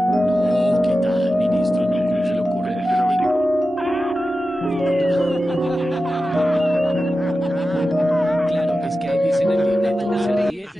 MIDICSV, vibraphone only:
0, 0, Header, 1, 2, 480
1, 0, Start_track
1, 0, Tempo, 779221
1, 59, Time_signature, 4, 2, 24, 8
1, 6471, End_track
2, 0, Start_track
2, 0, Title_t, "Vibraphone"
2, 0, Program_c, 0, 11
2, 0, Note_on_c, 0, 78, 97
2, 73, Note_off_c, 0, 78, 0
2, 80, Note_on_c, 0, 75, 94
2, 293, Note_off_c, 0, 75, 0
2, 313, Note_on_c, 0, 75, 89
2, 550, Note_on_c, 0, 73, 90
2, 553, Note_off_c, 0, 75, 0
2, 768, Note_off_c, 0, 73, 0
2, 787, Note_on_c, 0, 75, 93
2, 1513, Note_on_c, 0, 77, 90
2, 1524, Note_off_c, 0, 75, 0
2, 1753, Note_off_c, 0, 77, 0
2, 1757, Note_on_c, 0, 78, 94
2, 1995, Note_off_c, 0, 78, 0
2, 1997, Note_on_c, 0, 75, 93
2, 2212, Note_off_c, 0, 75, 0
2, 2229, Note_on_c, 0, 77, 86
2, 2951, Note_on_c, 0, 73, 90
2, 2965, Note_off_c, 0, 77, 0
2, 3187, Note_on_c, 0, 72, 90
2, 3192, Note_off_c, 0, 73, 0
2, 3638, Note_off_c, 0, 72, 0
2, 3676, Note_on_c, 0, 77, 89
2, 3891, Note_off_c, 0, 77, 0
2, 3902, Note_on_c, 0, 75, 101
2, 4091, Note_off_c, 0, 75, 0
2, 4107, Note_on_c, 0, 75, 66
2, 4140, Note_off_c, 0, 75, 0
2, 4150, Note_on_c, 0, 73, 84
2, 4839, Note_off_c, 0, 73, 0
2, 4873, Note_on_c, 0, 75, 92
2, 5352, Note_on_c, 0, 77, 93
2, 5360, Note_off_c, 0, 75, 0
2, 5569, Note_off_c, 0, 77, 0
2, 5592, Note_on_c, 0, 73, 91
2, 6071, Note_on_c, 0, 77, 82
2, 6079, Note_off_c, 0, 73, 0
2, 6312, Note_off_c, 0, 77, 0
2, 6314, Note_on_c, 0, 75, 78
2, 6471, Note_off_c, 0, 75, 0
2, 6471, End_track
0, 0, End_of_file